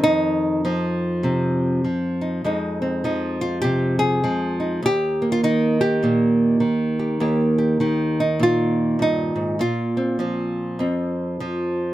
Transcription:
0.00 0.64 D#3 medium
0.00 2.20 D#4 loud
0.06 2.41 F2 medium
0.65 1.83 F3 medium
0.65 1.24 C4 soft
1.23 1.83 C3 medium
1.23 2.41 C4 soft
1.84 2.41 F3 medium
2.21 2.46 D#4 soft
2.44 4.80 F2 medium
2.44 4.22 G#3 soft
2.44 2.81 C4 soft
2.44 3.05 D#4 soft
2.82 4.80 C4 soft
3.04 4.22 F3 medium
3.04 3.41 D#4 soft
3.41 3.61 F4 medium
3.62 4.23 C3 medium
3.62 3.99 G4 medium
3.99 4.59 G#4 medium
4.24 4.80 F3 medium
4.24 4.83 G#3 soft
4.60 4.85 D#4 soft
4.83 7.19 D#2 medium
4.83 5.32 G4 loud
5.22 6.03 A#3 soft
5.32 5.42 F4 medium
5.43 6.59 D#3 medium
5.43 5.79 D#4 loud
5.81 6.98 G4 medium
6.03 6.62 A#2 medium
6.03 7.20 A#3 soft
6.60 7.79 D#3 medium
6.99 7.19 G4 soft
7.20 8.99 D#2 medium
7.20 9.97 A#3 soft
7.20 7.57 G4 soft
7.58 7.80 G4 soft
7.80 9.60 D#3 medium
7.80 8.18 G4 soft
8.20 8.42 D#4 medium
8.39 9.58 A#2 medium
8.39 9.01 F4 loud
8.99 9.35 G2 medium
8.99 9.60 D#4 medium
9.36 9.59 G#2 medium
9.59 10.79 A#2 medium
9.59 11.93 F4 loud
9.97 10.20 C4 soft
10.19 11.39 F3 medium
10.19 10.80 C4 soft
10.79 11.93 F2 medium
10.79 11.93 C4 medium
11.40 11.93 F3 medium

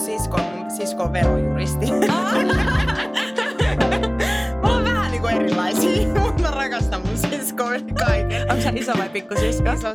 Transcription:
0.00 1.21 A3 medium
0.00 1.23 D4 medium
0.00 1.24 D#4 medium
0.00 1.24 G4 medium
0.00 1.24 C5 medium
0.00 0.27 D5 medium
0.00 0.28 D#5 loud
0.00 0.34 A5 medium
0.19 0.36 A1 medium
0.37 0.77 F5 medium
0.37 snare loud
0.37 closed hi-hat medium
0.80 1.20 D5 medium
0.80 closed hi-hat medium
0.80 tambourine medium
1.05 1.21 C#2 loud
1.21 1.86 D2 loud
1.21 1.75 A3 medium
1.21 1.75 C4 medium
1.21 1.76 D4 medium
1.21 1.76 F#4 medium
1.21 1.77 C5 medium
1.21 kick loud
1.21 closed hi-hat loud
1.65 closed hi-hat medium
1.65 tambourine soft
1.88 2.22 A3 medium
1.88 2.22 C4 medium
1.88 2.23 D4 medium
1.88 2.23 F#4 medium
1.88 2.24 D5 medium
2.06 snare loud
2.06 closed hi-hat medium
2.31 3.69 A3 medium
2.31 3.69 C4 medium
2.31 3.70 D4 medium
2.31 2.39 F4 medium
2.31 3.71 C5 loud
2.31 closed hi-hat soft
2.40 3.74 F#4 medium
2.51 2.92 D#2 loud
2.51 kick medium
2.51 closed hi-hat medium
2.51 tambourine medium
2.74 kick medium
2.95 closed hi-hat medium
3.36 closed hi-hat medium
3.36 tambourine soft
3.61 3.78 D2 loud
3.61 kick medium
3.78 4.61 C2 medium
3.78 4.50 A#3 medium
3.78 4.51 C#4 medium
3.78 4.51 E4 medium
3.78 4.52 G4 medium
3.78 4.52 C5 loud
3.78 snare loud
3.78 closed hi-hat loud
4.23 closed hi-hat medium
4.23 tambourine medium
4.63 5.29 F1 loud
4.63 5.18 A3 medium
4.63 5.18 D4 medium
4.63 5.18 D#4 medium
4.63 5.19 G4 medium
4.63 5.19 C5 loud
4.63 kick loud
4.63 closed hi-hat loud
5.08 closed hi-hat medium
5.08 tambourine soft
5.31 5.65 A3 medium
5.31 5.66 D4 medium
5.31 5.66 D#4 medium
5.31 5.67 G4 medium
5.31 5.67 C5 medium
5.50 snare medium
5.50 closed hi-hat medium
5.74 7.12 A3 medium
5.74 7.12 D4 medium
5.74 7.13 D#4 medium
5.74 7.13 G4 medium
5.74 5.82 B4 medium
5.74 closed hi-hat soft
5.84 7.17 C5 medium
5.95 6.34 F1 medium
5.95 kick medium
5.95 closed hi-hat medium
5.95 tambourine medium
6.17 kick medium
6.36 kick medium
6.36 closed hi-hat medium
6.79 kick medium
6.79 closed hi-hat medium
6.79 tambourine soft
7.04 7.21 A1 medium
7.04 snare soft
7.04 closed hi-hat soft
7.24 snare loud
7.24 closed hi-hat loud
7.65 closed hi-hat medium
7.65 tambourine medium
7.90 8.07 F#1 medium
8.07 8.71 G1 loud
8.07 8.50 F4 medium
8.07 9.32 D5 loud
8.07 kick loud
8.07 closed hi-hat medium
8.51 9.10 A3 medium
8.51 9.10 A#3 soft
8.51 9.11 F4 medium
8.51 closed hi-hat medium
8.51 tambourine soft
8.92 snare loud
8.92 closed hi-hat medium
9.19 closed hi-hat soft
9.36 9.77 A1 medium
9.36 9.92 D#4 medium
9.36 9.92 C5 medium
9.36 kick medium
9.36 closed hi-hat medium
9.36 tambourine medium
9.60 kick medium
9.81 closed hi-hat medium

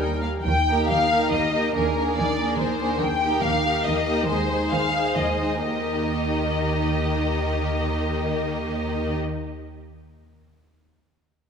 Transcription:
0.00 0.22 D#2 soft
0.00 0.23 D#2 soft
0.00 0.23 G3 soft
0.00 0.24 A#4 soft
0.00 0.23 G5 soft
0.22 0.30 F5 soft
0.45 0.82 D#2 soft
0.45 0.82 D#3 medium
0.45 0.86 G5 medium
0.67 1.09 A#3 soft
0.67 1.10 D#4 soft
0.67 1.09 G4 soft
0.67 1.09 A#4 soft
0.89 1.25 D#2 soft
0.89 1.25 D#3 soft
0.89 1.32 F5 medium
1.10 1.52 A#3 soft
1.10 1.52 D#4 soft
1.10 1.51 G4 soft
1.10 1.52 A#4 soft
1.32 1.68 D#2 soft
1.32 1.68 D#3 soft
1.32 1.74 D#5 medium
1.53 1.73 A#3 soft
1.53 1.74 D#4 soft
1.53 1.74 G4 soft
1.53 1.74 A#4 soft
1.75 2.10 D#2 soft
1.75 2.10 D#3 soft
1.75 1.95 A#3 soft
1.75 1.95 D4 soft
1.75 1.96 G#4 soft
1.75 2.16 A#4 medium
1.75 1.96 A#4 soft
1.97 2.38 A#3 soft
1.97 2.38 D4 soft
1.97 2.38 G#4 soft
1.97 2.38 A#4 soft
2.17 2.53 D#2 soft
2.17 2.53 D#3 soft
2.17 2.59 D5 medium
2.39 2.80 A#3 soft
2.39 2.80 D4 soft
2.39 2.80 G#4 soft
2.39 2.80 A#4 soft
2.60 2.95 D#2 soft
2.60 2.95 D#3 soft
2.60 3.01 C5 medium
2.81 3.01 A#3 soft
2.81 3.01 D4 soft
2.81 3.01 G#4 soft
2.81 3.02 A#4 soft
3.02 3.37 D#2 medium
3.02 3.37 D#3 soft
3.02 3.43 G5 medium
3.23 3.63 A#3 soft
3.23 3.64 D#4 soft
3.23 3.64 G4 soft
3.23 3.64 A#4 soft
3.43 3.79 D#2 soft
3.43 3.79 D#3 soft
3.43 3.85 F5 medium
3.65 4.06 A#3 soft
3.65 4.06 D#4 soft
3.65 4.06 G4 soft
3.65 4.06 A#4 soft
3.85 4.22 D#2 soft
3.85 4.22 D#3 soft
3.85 4.28 D#5 medium
4.07 4.29 A#3 soft
4.07 4.27 D#4 soft
4.07 4.28 G4 soft
4.07 4.28 A#4 soft
4.28 4.66 D#2 medium
4.28 4.65 D#3 medium
4.28 4.50 G#3 soft
4.28 4.50 D#4 soft
4.28 4.50 G#4 soft
4.28 4.71 C5 medium
4.28 4.50 C5 soft
4.51 4.94 G#3 soft
4.51 4.94 D#4 soft
4.51 4.94 G#4 soft
4.51 4.94 C5 soft
4.71 5.10 D#2 soft
4.71 5.10 D#3 soft
4.71 5.17 F5 medium
4.95 5.40 G#3 soft
4.95 5.40 D#4 soft
4.95 5.40 G#4 soft
4.95 5.41 C5 soft
5.17 5.57 D#2 soft
5.17 5.56 D#3 soft
5.17 5.63 D#5 soft
5.41 5.64 G#3 soft
5.41 5.63 D#4 soft
5.41 5.65 G#4 soft
5.41 5.64 C5 soft
5.63 9.18 D#2 soft
5.63 9.18 D#3 soft
5.63 9.18 A#3 soft
5.63 9.18 D#4 soft
5.63 9.17 G4 soft
5.63 9.17 A#4 soft
5.63 9.17 D#5 soft

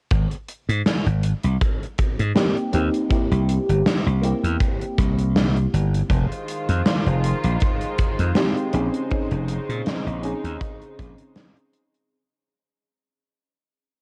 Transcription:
0.11 0.26 G#1 loud
0.11 kick loud
0.11 closed hi-hat medium
0.31 closed hi-hat soft
0.49 closed hi-hat medium
0.69 0.81 G#2 loud
0.69 closed hi-hat medium
0.86 snare loud
0.86 closed hi-hat medium
1.06 1.32 G#1 medium
1.06 closed hi-hat soft
1.23 closed hi-hat loud
1.44 1.56 C2 loud
1.44 closed hi-hat medium
1.61 kick loud
1.61 closed hi-hat medium
1.83 closed hi-hat soft
1.98 kick loud
1.98 closed hi-hat medium
2.19 2.31 G#2 medium
2.19 closed hi-hat medium
2.35 2.69 A#3 medium
2.35 2.69 C4 medium
2.35 2.70 D#4 medium
2.35 2.70 G4 medium
2.35 snare loud
2.35 closed hi-hat medium
2.57 closed hi-hat soft
2.72 2.88 D#2 loud
2.72 3.06 A#3 medium
2.72 3.07 C4 medium
2.72 3.07 D#4 medium
2.72 3.07 G4 loud
2.72 closed hi-hat medium
2.94 closed hi-hat medium
3.09 4.19 A#3 medium
3.09 4.19 C4 medium
3.09 4.20 E4 medium
3.09 4.20 G4 medium
3.09 muted slap bass stroke soft
3.09 kick loud
3.09 closed hi-hat medium
3.31 3.57 C2 loud
3.31 closed hi-hat soft
3.49 closed hi-hat loud
3.69 3.81 G1 medium
3.69 closed hi-hat medium
3.86 snare loud
3.86 closed hi-hat medium
4.06 4.32 C2 medium
4.06 closed hi-hat soft
4.21 6.08 A#3 medium
4.21 6.09 C4 medium
4.21 6.09 E4 medium
4.21 6.10 G4 loud
4.21 closed hi-hat medium
4.44 4.56 E2 medium
4.44 closed hi-hat medium
4.60 kick loud
4.60 closed hi-hat medium
4.81 closed hi-hat soft
4.98 5.66 C2 medium
4.98 kick loud
4.98 closed hi-hat loud
5.19 closed hi-hat medium
5.36 snare loud
5.36 closed hi-hat medium
5.57 closed hi-hat soft
5.73 6.01 G1 medium
5.73 closed hi-hat medium
5.94 closed hi-hat medium
6.10 6.25 F1 loud
6.10 8.71 D#3 medium
6.10 12.07 G#3 medium
6.10 8.71 F4 medium
6.10 12.07 C5 medium
6.10 kick loud
6.10 closed hi-hat medium
6.32 closed hi-hat soft
6.48 closed hi-hat loud
6.69 6.81 F2 medium
6.69 closed hi-hat medium
6.86 snare loud
6.86 closed hi-hat medium
7.06 7.32 F1 medium
7.06 closed hi-hat soft
7.24 closed hi-hat loud
7.44 7.56 A#1 medium
7.44 closed hi-hat medium
7.60 kick loud
7.60 closed hi-hat medium
7.81 closed hi-hat soft
7.98 kick loud
7.98 closed hi-hat loud
8.19 8.31 F2 medium
8.19 closed hi-hat medium
8.35 8.69 G#3 medium
8.35 8.69 C4 medium
8.35 8.70 D#4 medium
8.35 8.70 G4 loud
8.35 snare loud
8.35 closed hi-hat medium
8.57 closed hi-hat soft
8.73 8.88 A#1 loud
8.73 12.08 C#3 medium
8.73 9.07 C4 medium
8.73 9.07 C#4 medium
8.73 12.08 D#4 medium
8.73 9.07 D#4 medium
8.73 9.07 G#4 loud
8.73 closed hi-hat loud
8.94 closed hi-hat medium
9.09 10.19 C4 medium
9.09 10.19 C#4 medium
9.09 10.20 D#4 medium
9.09 10.20 G#4 medium
9.09 muted slap bass stroke soft
9.09 kick loud
9.09 closed hi-hat medium
9.31 9.57 F1 loud
9.31 closed hi-hat soft
9.48 closed hi-hat loud
9.69 9.81 A#2 loud
9.69 closed hi-hat medium
9.86 snare loud
9.86 closed hi-hat medium
10.06 10.32 A#1 medium
10.06 closed hi-hat soft
10.22 12.08 C4 medium
10.22 12.09 C#4 medium
10.22 12.09 D#4 medium
10.22 12.10 G#4 loud
10.22 closed hi-hat loud
10.44 10.56 D#2 medium
10.44 closed hi-hat medium
10.61 kick loud
10.61 closed hi-hat medium
10.82 closed hi-hat soft
10.99 11.13 A#1 medium
10.99 kick loud
10.99 closed hi-hat loud
11.18 closed hi-hat medium
11.36 snare loud
11.36 closed hi-hat medium
11.57 closed hi-hat soft
11.73 closed hi-hat medium
11.94 closed hi-hat medium

